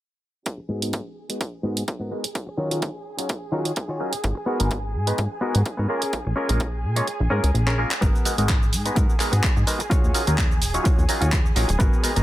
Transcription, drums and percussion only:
0.46 kick, closed hi-hat
0.82 closed hi-hat
0.93 kick, closed hi-hat
1.30 closed hi-hat
1.41 kick, closed hi-hat
1.77 closed hi-hat
1.88 kick, closed hi-hat
2.24 closed hi-hat
2.35 kick, closed hi-hat
2.71 closed hi-hat
2.82 kick, closed hi-hat
3.19 closed hi-hat
3.29 kick, closed hi-hat
3.65 closed hi-hat
3.76 kick, closed hi-hat
4.13 closed hi-hat
4.24 kick, closed hi-hat
4.60 closed hi-hat
4.71 kick, closed hi-hat
5.07 closed hi-hat
5.18 kick, closed hi-hat
5.55 closed hi-hat
5.66 kick, closed hi-hat
6.02 closed hi-hat
6.13 kick, closed hi-hat
6.49 closed hi-hat
6.60 kick, closed hi-hat
6.96 closed hi-hat
7.07 closed hi-hat
7.44 closed hi-hat
7.55 closed hi-hat
7.67 clap
7.91 clap, closed hi-hat
8.02 kick, closed hi-hat, cabasa
8.15 cabasa
8.25 open hi-hat, cabasa
8.38 closed hi-hat, cabasa
8.49 kick, clap, closed hi-hat, cabasa
8.63 cabasa
8.73 open hi-hat, cabasa
8.86 closed hi-hat, cabasa
8.96 kick, closed hi-hat, cabasa
9.10 cabasa
9.20 clap, open hi-hat, cabasa
9.33 closed hi-hat, cabasa
9.43 kick, clap, closed hi-hat, cabasa
9.57 cabasa
9.67 open hi-hat, cabasa
9.80 closed hi-hat, cabasa
9.91 kick, closed hi-hat, cabasa
10.04 cabasa
10.14 open hi-hat, cabasa
10.27 closed hi-hat, cabasa
10.38 kick, clap, closed hi-hat, cabasa
10.51 cabasa
10.62 open hi-hat, cabasa
10.74 closed hi-hat, cabasa
10.85 kick, closed hi-hat, cabasa
10.99 cabasa
11.09 open hi-hat, cabasa
11.22 closed hi-hat, cabasa
11.32 kick, clap, closed hi-hat, cabasa
11.46 cabasa
11.56 open hi-hat, cabasa
11.69 closed hi-hat, cabasa
11.80 kick, closed hi-hat, cabasa
11.93 cabasa
12.04 open hi-hat, cabasa
12.16 closed hi-hat, cabasa

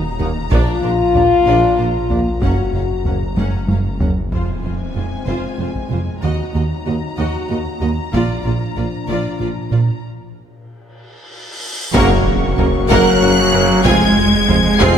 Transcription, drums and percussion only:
0.20 taiko low
0.52 taiko
1.15 taiko low
2.10 taiko low
2.42 taiko
3.05 taiko low
3.37 taiko high
3.68 taiko high
4.00 taiko low
4.32 taiko
5.75 taiko
8.13 taiko
11.94 taiko
12.58 taiko low
12.90 taiko
13.85 taiko
14.49 taiko low
14.80 taiko

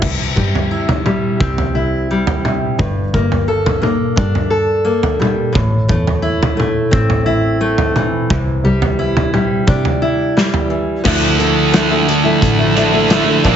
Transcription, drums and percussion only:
0.02 kick, floor tom, crash
0.37 kick
0.55 floor tom
0.89 floor tom, mid tom
1.06 mid tom
1.41 kick
1.58 floor tom
2.27 floor tom
2.45 mid tom
2.79 kick, floor tom
3.14 kick
3.32 floor tom
3.66 floor tom, mid tom
3.83 mid tom
4.17 kick
4.35 floor tom
5.03 floor tom
5.22 mid tom
5.55 kick, floor tom
5.89 kick
6.07 floor tom
6.43 floor tom, mid tom
6.60 mid tom
6.93 kick
7.10 floor tom
7.78 floor tom
7.96 mid tom
8.30 kick, floor tom
8.82 floor tom
9.17 floor tom, mid tom
9.34 mid tom
9.68 kick
9.85 floor tom
10.37 snare
10.54 floor tom
11.05 kick, crash
11.40 closed hi-hat
11.74 snare, closed hi-hat
12.09 closed hi-hat
12.42 kick, closed hi-hat
12.77 snare, closed hi-hat
13.10 snare, closed hi-hat
13.44 kick, closed hi-hat

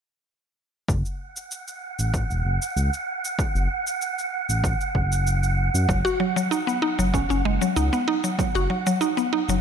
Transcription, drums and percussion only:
0.88 kick, shaker
1.05 shaker
1.36 shaker
1.51 shaker
1.68 shaker
1.99 shaker
2.14 kick, shaker
2.31 shaker
2.62 shaker
2.77 shaker
2.93 shaker
3.25 shaker
3.39 kick, shaker
3.56 shaker
3.87 shaker
4.02 shaker
4.18 shaker
4.49 shaker
4.64 kick, shaker
4.81 shaker
4.95 kick
5.12 shaker
5.27 shaker
5.43 shaker
5.75 shaker
5.89 kick, shaker
6.06 shaker
6.37 shaker
6.52 shaker
6.68 shaker
6.99 shaker
7.14 kick, shaker
7.31 shaker
7.62 shaker
7.77 shaker
7.93 shaker
8.24 shaker
8.39 kick, shaker
8.55 shaker
8.87 shaker
9.01 shaker
9.18 shaker
9.49 shaker

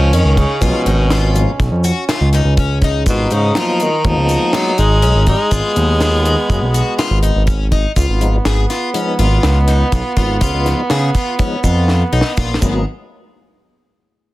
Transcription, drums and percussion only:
0.13 closed hi-hat
0.37 kick, closed hi-hat
0.62 kick, closed hi-hat, shaker
0.86 closed hi-hat
1.10 snare, closed hi-hat
1.35 closed hi-hat, shaker
1.60 kick, snare, closed hi-hat
1.84 closed hi-hat, shaker
2.09 snare, closed hi-hat
2.33 snare, closed hi-hat
2.57 kick, closed hi-hat
2.82 kick, snare, closed hi-hat
3.06 kick, closed hi-hat, shaker
3.31 closed hi-hat
3.55 snare, closed hi-hat
3.80 closed hi-hat, shaker
4.04 kick, closed hi-hat
4.29 closed hi-hat, shaker
4.53 snare, closed hi-hat
4.78 closed hi-hat, shaker
5.02 closed hi-hat
5.27 kick, closed hi-hat
5.51 kick, closed hi-hat, shaker
5.76 closed hi-hat, shaker
6.01 snare, closed hi-hat, shaker
6.25 closed hi-hat
6.50 kick, closed hi-hat, shaker
6.74 closed hi-hat, shaker
6.99 snare, closed hi-hat
7.23 closed hi-hat
7.47 kick, closed hi-hat, shaker
7.72 kick, closed hi-hat
7.96 kick, closed hi-hat, shaker
8.21 closed hi-hat
8.45 snare, closed hi-hat
8.70 snare, closed hi-hat, shaker
8.94 closed hi-hat
9.19 closed hi-hat
9.43 snare, closed hi-hat
9.68 snare, closed hi-hat
9.92 kick, closed hi-hat, shaker
10.17 kick, closed hi-hat, shaker
10.41 kick, closed hi-hat, shaker
10.66 snare, closed hi-hat
10.90 snare, closed hi-hat
11.15 kick, closed hi-hat, shaker
11.39 kick, closed hi-hat
11.64 kick, closed hi-hat, shaker
11.88 snare
12.21 snare
12.37 kick, snare, shaker
12.54 snare
12.62 kick, crash, shaker

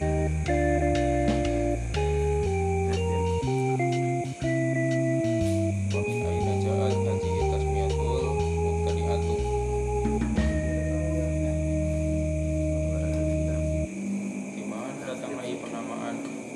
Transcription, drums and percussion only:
0.46 kick, ride
0.95 kick, hi-hat pedal, ride
1.28 snare, ride
1.44 kick, ride
1.94 kick, hi-hat pedal, ride
2.43 kick, open hi-hat
2.93 closed hi-hat
3.26 open hi-hat
3.42 kick, open hi-hat
3.92 closed hi-hat
4.25 open hi-hat
4.41 kick, open hi-hat
4.91 closed hi-hat
5.24 open hi-hat
5.41 kick, open hi-hat
5.90 closed hi-hat
6.40 kick, open hi-hat
6.90 closed hi-hat
7.23 open hi-hat
7.40 kick, open hi-hat
7.90 closed hi-hat
8.39 kick, open hi-hat
8.89 closed hi-hat
9.22 open hi-hat
9.38 kick, open hi-hat
10.05 high tom
10.21 high tom
10.37 kick, snare

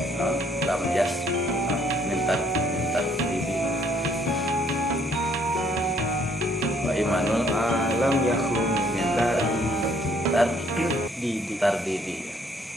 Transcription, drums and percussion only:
0.20 high conga
0.41 high conga, high timbale
0.62 high conga, high timbale, low timbale
0.84 high conga
1.05 high conga, high timbale
1.27 high conga, high timbale
1.48 high conga, low timbale
1.69 high conga, high timbale
1.90 high conga, high timbale
2.12 high conga
2.34 high conga, high timbale, low timbale
2.55 high conga, low conga, high timbale
2.77 high conga, low conga
2.98 high conga, high timbale
3.19 high conga, high timbale, low timbale
3.40 high conga
3.62 high conga
3.83 high conga, high timbale
4.05 high conga, high timbale, low timbale
4.27 high conga
4.48 high conga, high timbale
4.69 high conga, high timbale
4.90 high conga, low timbale
5.12 high conga, high timbale
5.34 high conga, high timbale
5.56 high conga
5.77 high conga, high timbale, low timbale
5.98 high conga, low conga, high timbale
6.20 high conga, low conga
6.41 high conga, high timbale
6.62 high conga, high timbale, low timbale
6.84 high conga
7.06 high conga
7.27 high conga, high timbale
7.48 high conga, high timbale, low timbale
7.70 high conga
7.91 high conga, high timbale
8.12 high conga, high timbale
8.34 high conga, low timbale
8.55 high conga, high timbale
8.77 high conga, high timbale
8.99 high conga
9.19 high conga, high timbale, low timbale
9.40 high conga, low conga, high timbale
9.62 high conga, low conga
9.83 high conga, high timbale
10.05 high conga
10.25 high conga, low timbale
10.48 high conga
10.68 high conga, high timbale
10.90 high conga, high timbale, low timbale

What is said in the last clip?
non lam yas non, mintar mintar bibi wa imanul alam yakhlu min Min tari tar di tar didi